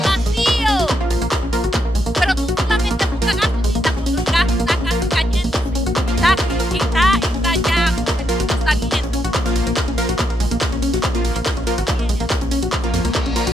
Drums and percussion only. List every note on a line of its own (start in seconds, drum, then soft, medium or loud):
0.05 kick loud
0.05 clap loud
0.05 closed hi-hat medium
0.05 crash loud
0.26 closed hi-hat medium
0.26 open hi-hat loud
0.37 closed hi-hat medium
0.47 kick loud
0.47 snare loud
0.47 clap loud
0.47 closed hi-hat medium
0.59 snare medium
0.68 closed hi-hat medium
0.68 open hi-hat loud
0.79 snare medium
0.79 closed hi-hat medium
0.89 kick loud
0.89 clap loud
0.89 closed hi-hat medium
1.10 closed hi-hat medium
1.10 open hi-hat loud
1.22 closed hi-hat medium
1.31 kick loud
1.31 snare loud
1.31 clap loud
1.31 closed hi-hat medium
1.31 closed hi-hat loud
1.53 closed hi-hat medium
1.53 open hi-hat loud
1.64 closed hi-hat medium
1.74 kick loud
1.74 clap loud
1.74 closed hi-hat medium
1.95 closed hi-hat medium
1.95 open hi-hat loud
2.06 closed hi-hat medium
2.16 kick loud
2.16 snare loud
2.16 clap loud
2.16 closed hi-hat medium
2.28 closed hi-hat soft
2.37 closed hi-hat medium
2.37 open hi-hat loud
2.48 closed hi-hat medium
2.58 kick loud
2.58 clap loud
2.58 closed hi-hat loud
2.58 closed hi-hat medium
2.70 snare medium
2.79 closed hi-hat medium
2.79 open hi-hat loud
2.91 closed hi-hat medium
3.00 kick loud
3.00 snare loud
3.00 clap loud
3.00 closed hi-hat medium
3.22 closed hi-hat medium
3.22 open hi-hat loud
3.33 closed hi-hat medium
3.42 kick loud
3.42 clap loud
3.42 closed hi-hat medium
3.64 closed hi-hat medium
3.64 open hi-hat loud
3.75 closed hi-hat medium
3.85 kick loud
3.85 snare loud
3.85 clap loud
3.85 closed hi-hat medium
3.96 snare medium
4.06 closed hi-hat medium
4.06 open hi-hat loud
4.17 snare medium
4.17 closed hi-hat medium
4.27 kick loud
4.27 clap loud
4.27 closed hi-hat medium
4.49 closed hi-hat medium
4.49 open hi-hat loud
4.60 closed hi-hat medium
4.70 kick loud
4.70 snare loud
4.70 clap loud
4.70 closed hi-hat medium
4.91 closed hi-hat medium
4.91 open hi-hat loud
5.02 closed hi-hat medium
5.12 kick loud
5.12 clap loud
5.12 closed hi-hat medium
5.33 closed hi-hat medium
5.33 open hi-hat loud
5.44 open hi-hat medium
5.53 kick loud
5.53 snare loud
5.53 clap loud
5.53 closed hi-hat medium
5.66 closed hi-hat soft
5.75 closed hi-hat medium
5.75 open hi-hat loud
5.86 closed hi-hat medium
5.96 kick loud
5.96 clap loud
5.96 closed hi-hat medium
6.07 snare medium
6.17 closed hi-hat medium
6.17 open hi-hat loud
6.29 closed hi-hat medium
6.39 kick loud
6.39 snare loud
6.39 clap loud
6.39 closed hi-hat medium
6.59 closed hi-hat medium
6.59 open hi-hat loud
6.71 closed hi-hat medium
6.81 kick loud
6.81 clap loud
6.81 closed hi-hat medium
6.81 ride medium
6.92 ride medium
7.02 closed hi-hat medium
7.02 open hi-hat loud
7.02 ride medium
7.13 closed hi-hat medium
7.13 ride medium
7.23 kick loud
7.23 snare loud
7.23 clap loud
7.23 closed hi-hat medium
7.23 ride medium
7.34 snare medium
7.34 ride medium
7.44 closed hi-hat medium
7.44 open hi-hat loud
7.44 ride medium
7.55 snare medium
7.55 closed hi-hat medium
7.55 ride medium
7.65 kick loud
7.65 clap loud
7.65 closed hi-hat medium
7.65 ride medium
7.77 ride medium
7.87 closed hi-hat medium
7.87 open hi-hat loud
7.87 ride medium
7.98 closed hi-hat medium
7.98 ride medium
8.08 kick loud
8.08 snare loud
8.08 clap loud
8.08 closed hi-hat medium
8.08 ride medium
8.19 ride medium
8.29 closed hi-hat medium
8.29 open hi-hat loud
8.29 ride medium
8.40 closed hi-hat medium
8.40 ride medium
8.50 kick loud
8.50 clap loud
8.50 closed hi-hat loud
8.50 closed hi-hat medium
8.50 ride medium
8.61 ride medium
8.71 closed hi-hat medium
8.71 open hi-hat loud
8.71 ride medium
8.82 closed hi-hat medium
8.82 ride medium
8.92 kick loud
8.92 snare loud
8.92 clap loud
8.92 closed hi-hat medium
8.92 ride medium
9.03 closed hi-hat soft
9.03 ride medium
9.13 closed hi-hat medium
9.13 open hi-hat loud
9.13 ride medium
9.25 closed hi-hat medium
9.25 ride medium
9.34 kick loud
9.34 clap loud
9.34 closed hi-hat loud
9.34 closed hi-hat medium
9.34 ride medium
9.46 snare medium
9.46 ride medium
9.56 closed hi-hat medium
9.56 open hi-hat loud
9.56 ride medium
9.67 closed hi-hat medium
9.67 ride medium
9.76 kick loud
9.76 snare loud
9.76 clap loud
9.76 closed hi-hat medium
9.76 ride medium
9.88 ride medium
9.98 closed hi-hat medium
9.98 open hi-hat loud
9.98 ride medium
10.09 closed hi-hat medium
10.09 ride medium
10.19 kick loud
10.19 clap loud
10.19 closed hi-hat medium
10.19 closed hi-hat loud
10.19 ride medium
10.30 ride medium
10.40 closed hi-hat medium
10.40 open hi-hat loud
10.40 ride medium
10.51 closed hi-hat medium
10.51 ride medium
10.61 kick loud
10.61 snare loud
10.61 clap loud
10.61 closed hi-hat medium
10.61 ride medium
10.72 snare soft
10.72 ride medium
10.82 closed hi-hat medium
10.82 open hi-hat loud
10.82 ride medium
10.94 snare medium
10.94 closed hi-hat medium
10.94 ride medium
11.04 kick loud
11.04 clap loud
11.04 closed hi-hat medium
11.04 closed hi-hat loud
11.04 ride medium
11.15 ride medium
11.25 closed hi-hat medium
11.25 open hi-hat loud
11.25 ride medium
11.36 closed hi-hat medium
11.36 ride medium
11.46 kick loud
11.46 snare loud
11.46 clap loud
11.46 closed hi-hat medium
11.46 ride medium
11.57 ride medium
11.67 closed hi-hat medium
11.67 open hi-hat loud
11.67 ride medium
11.78 closed hi-hat medium
11.78 ride medium
11.88 kick loud
11.88 clap loud
11.88 closed hi-hat loud
11.88 closed hi-hat medium
11.88 ride medium
11.99 ride medium
12.09 closed hi-hat medium
12.09 open hi-hat loud
12.09 ride medium
12.20 open hi-hat medium
12.20 ride medium
12.30 kick loud
12.30 snare loud
12.30 clap loud
12.30 closed hi-hat medium
12.30 ride medium
12.41 closed hi-hat soft
12.41 ride medium
12.51 closed hi-hat medium
12.51 open hi-hat loud
12.51 ride medium
12.63 closed hi-hat medium
12.63 ride medium
12.73 kick loud
12.73 clap loud
12.73 closed hi-hat medium
12.73 ride medium
12.84 ride medium
12.94 closed hi-hat medium
12.94 open hi-hat loud
12.94 ride medium
13.05 closed hi-hat medium
13.05 ride medium
13.15 kick loud
13.15 clap loud
13.15 closed hi-hat medium
13.15 ride medium
13.26 ride medium
13.36 snare loud
13.36 closed hi-hat medium
13.36 open hi-hat loud
13.36 ride medium
13.47 closed hi-hat medium
13.47 ride medium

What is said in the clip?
vacío. Pero tú solamente buscas gasolina cuando el carro está casi cayéndose y está, y, está, y está ya con el humo saliendo. Entonces tú vienes a donde tu pastor.